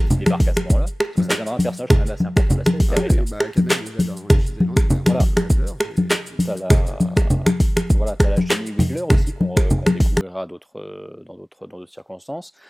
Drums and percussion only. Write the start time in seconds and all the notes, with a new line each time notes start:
0.10 low conga, shaker
0.26 finger snap, cross-stick, high conga, shaker
0.40 kick, open hi-hat
0.57 finger snap, cross-stick, high conga, shaker
0.70 kick, shaker
0.87 shaker
1.00 finger snap, cross-stick
1.17 high conga, shaker
1.30 finger snap, cross-stick, clap, shaker
1.46 shaker
1.59 open hi-hat, high conga, shaker
1.77 shaker
1.90 finger snap, kick, cross-stick, low conga, shaker
2.06 shaker
2.20 high conga
2.37 finger snap, kick, cross-stick, shaker
2.50 low conga, shaker
2.66 finger snap, cross-stick, high conga, shaker
2.80 kick, open hi-hat
2.96 finger snap, cross-stick, high conga, shaker
3.10 kick, shaker
3.27 shaker
3.40 finger snap, cross-stick
3.57 high conga, shaker
3.70 finger snap, cross-stick, clap, shaker
3.86 shaker
3.99 open hi-hat, high conga, shaker
4.17 shaker
4.30 finger snap, kick, cross-stick, low conga, shaker
4.46 shaker
4.60 high conga
4.76 finger snap, kick, cross-stick, shaker
4.90 low conga, shaker
5.06 finger snap, cross-stick, high conga, shaker
5.20 kick, open hi-hat
5.37 finger snap, cross-stick, high conga, shaker
5.50 kick, shaker
5.67 shaker
5.80 finger snap, cross-stick
5.97 high conga, shaker
6.10 finger snap, cross-stick, clap, shaker
6.26 shaker
6.39 open hi-hat, high conga, shaker
6.57 shaker
6.70 finger snap, kick, cross-stick, low conga, shaker
6.87 shaker
7.00 high conga, shaker
7.17 finger snap, kick, cross-stick, shaker
7.30 low conga, shaker
7.46 finger snap, cross-stick, high conga, shaker
7.60 kick, open hi-hat, shaker
7.77 finger snap, cross-stick, high conga, shaker
7.90 kick, shaker
8.07 shaker
8.20 finger snap, kick, cross-stick, shaker
8.37 high conga, shaker
8.50 finger snap, cross-stick, clap, shaker
8.66 shaker
8.79 open hi-hat, high conga, low conga, shaker
8.97 shaker
9.10 finger snap, kick, cross-stick, low conga, shaker
9.27 shaker
9.41 high conga
9.57 finger snap, kick, cross-stick, shaker
9.70 low conga, shaker
9.86 finger snap, cross-stick, high conga, shaker
10.00 kick, open hi-hat
10.17 finger snap, cross-stick, high conga, shaker